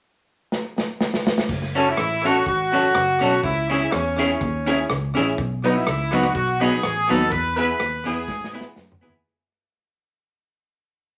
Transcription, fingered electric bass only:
1.49 1.91 F#1 loud
1.98 2.39 A1 medium
2.47 2.88 G#1 medium
2.95 3.18 F#1 medium
3.22 3.41 B1 medium
3.44 3.85 C#2 loud
3.93 4.34 E2 medium
4.41 4.83 D#2 medium
4.90 5.12 C#2 medium
5.17 5.35 A1 medium
5.39 5.80 B1 loud
5.88 6.29 C#2 medium
6.35 6.76 B1 medium
6.85 7.06 A1 medium
7.11 7.29 D#2 medium
7.32 7.73 E2 loud
7.81 8.03 D#2 medium
8.07 8.25 E2 medium
8.28 8.69 G#2 medium
8.77 8.99 F#2 loud
9.03 9.21 D#2 medium

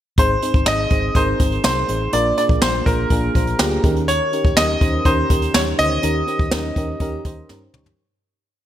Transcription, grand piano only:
0.19 0.64 C5 medium
0.68 1.17 D#5 medium
1.16 1.63 C5 medium
1.65 2.10 C5 medium
2.13 2.36 D5 medium
2.38 2.43 D5 medium
2.62 2.87 C5 medium
2.86 3.80 A#4 medium
4.08 4.58 C#5 medium
4.57 5.07 D#5 medium
5.06 5.56 C5 medium
5.54 5.60 C#5 medium
5.79 7.46 D#5 loud

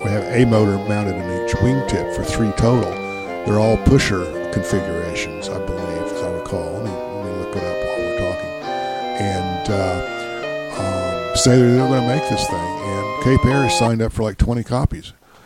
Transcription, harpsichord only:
0.00 0.13 D#2 soft
0.17 0.48 F2 soft
0.52 0.83 G2 soft
0.52 1.01 C4 soft
0.52 1.02 D#4 soft
0.52 1.02 G#4 soft
0.86 1.17 G#2 soft
1.20 1.51 A#2 soft
1.55 1.86 G2 soft
1.55 2.05 D4 soft
1.55 2.05 F4 soft
1.55 2.05 A#4 soft
1.89 2.20 F2 soft
2.24 2.55 D#2 soft
2.59 2.90 F2 soft
2.59 3.08 D4 soft
2.59 3.09 G4 soft
2.59 3.09 A#4 soft
2.92 3.24 G2 soft
3.27 3.58 F2 soft
3.62 3.94 G2 soft
3.62 3.88 C4 soft
3.62 4.13 F4 soft
3.62 4.14 G#4 soft
3.97 4.30 D#2 soft
4.33 4.66 F2 soft
4.69 5.02 G2 soft
4.69 5.21 D4 soft
4.69 5.21 F4 soft
4.69 5.22 G#4 soft
5.05 5.38 G#2 soft
5.41 5.74 G2 soft
5.77 6.10 G#2 soft
5.77 6.30 D4 soft
5.77 6.57 G4 soft
6.14 6.47 B2 soft
6.49 6.83 C3 soft
6.86 7.20 B2 soft
6.86 7.13 D4 soft
6.86 7.39 G4 soft
7.24 7.56 G#2 soft
7.55 8.61 C4 soft
7.55 8.61 D#4 soft
7.55 8.62 G4 soft
7.60 7.92 C3 soft
7.96 8.27 A#2 soft
8.31 8.63 D3 soft
8.62 9.65 B3 soft
8.62 9.66 F4 soft
8.62 9.67 G4 soft
8.67 8.98 C3 soft
9.02 9.33 B2 soft
9.36 9.68 D3 soft
9.68 10.71 C4 soft
9.68 10.72 D#4 soft
9.68 10.73 G4 soft
9.72 10.03 C3 soft
10.06 10.37 A#2 soft
10.41 10.72 D3 soft
10.72 11.75 B3 soft
10.72 11.76 D4 soft
10.72 11.77 F4 soft
10.77 11.08 C3 soft
11.12 11.43 B2 soft
11.46 11.77 C3 soft
11.77 13.81 C4 soft
11.77 13.82 D#4 soft
11.77 13.83 G4 soft
11.81 12.12 D#3 soft
12.15 12.46 C3 soft
12.49 12.80 D3 soft
12.84 13.14 C3 soft
13.18 13.49 D3 soft
13.53 13.84 F3 soft
13.82 13.87 C#4 soft
13.82 13.87 D#4 soft

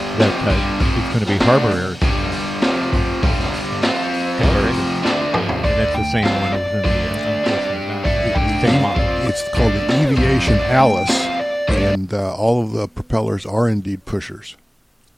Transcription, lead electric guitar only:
5.64 5.95 D5 medium
5.94 6.24 G5 loud
6.24 6.55 F5 medium
6.52 6.83 D5 medium
6.85 7.71 D5 medium
8.05 8.36 D5 medium
8.35 8.65 G5 loud
8.66 8.97 F5 medium
8.99 9.26 D5 medium
9.27 10.13 D5 medium
10.48 10.79 D5 medium
10.78 11.06 G5 loud
11.09 11.40 F5 medium
11.39 11.70 D5 medium
11.72 11.96 D5 medium

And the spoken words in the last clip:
that uh, is going to be Harbour Air's uh, uh, conversion. And that's the same one that was in the uh, unfortunate accident. the, the same Ev- model. It's called the Eviation Alice, and uh, all of the propellers are indeed pushers.